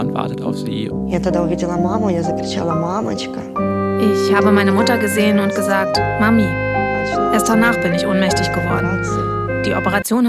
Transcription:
Already playing: grand piano D2 G3 B3
0.00 grand piano D3 G3 B3
0.46 grand piano D3 G3 B3
0.91 grand piano C2
1.30 grand piano C4 D#4 D#5
1.76 grand piano G2 F4 F5
2.24 grand piano C4 G4 D#5 G5
2.71 grand piano G3 D#5 C6 D#6
3.16 grand piano C4
3.56 grand piano G2 D5 D6, clarinet G4
3.99 grand piano C4
4.37 grand piano G2 C5 C6
4.77 grand piano C4 A#4 A#5, clarinet C5
5.16 grand piano G3, clarinet D5
5.55 grand piano C4, clarinet D#5
5.94 grand piano G#1 G#4 F5 G#5, clarinet C5
6.37 grand piano C4
6.74 grand piano G#2 G4 G5
7.12 grand piano C4 F4 C5 F5, clarinet G#4
7.53 grand piano F3, clarinet C5
7.92 grand piano C4, clarinet D5
8.28 grand piano G#1 G#4 F5 G#5, clarinet C5
8.70 grand piano F3, clarinet A#4
9.08 grand piano G#2, clarinet G#4
9.48 grand piano C4, clarinet C5
9.88 grand piano F3

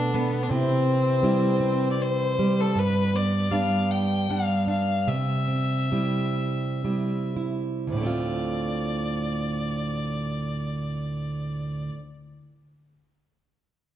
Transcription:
Already playing: steel-string acoustic guitar B2 A3 B3 D4, harmonium D3 B3 A4, fiddle D4
0.13 fiddle B3, steel-string acoustic guitar B3
0.43 fiddle D4
0.49 steel-string acoustic guitar C3 E4, harmonium E3 C4 G4, fiddle C4
1.23 steel-string acoustic guitar G3 C4 E4
1.60 steel-string acoustic guitar C4
1.91 fiddle D5
2.02 fiddle C5
2.39 steel-string acoustic guitar G3
2.60 fiddle A4
2.75 steel-string acoustic guitar G2, fiddle B4
3.14 steel-string acoustic guitar B3, fiddle D5
3.51 steel-string acoustic guitar G3 B3 D4, fiddle F5
3.91 fiddle G5
4.29 steel-string acoustic guitar G3 B3 D4, fiddle F5
4.67 steel-string acoustic guitar D4, fiddle F5
5.07 steel-string acoustic guitar C3, fiddle E5
5.48 steel-string acoustic guitar C4
5.92 steel-string acoustic guitar G3 C4 E4
6.84 steel-string acoustic guitar G3 C4 E4
7.37 steel-string acoustic guitar E4
7.87 steel-string acoustic guitar D2
7.92 steel-string acoustic guitar A2, fiddle D5
7.96 steel-string acoustic guitar D3 A3
8.03 steel-string acoustic guitar C4 F4

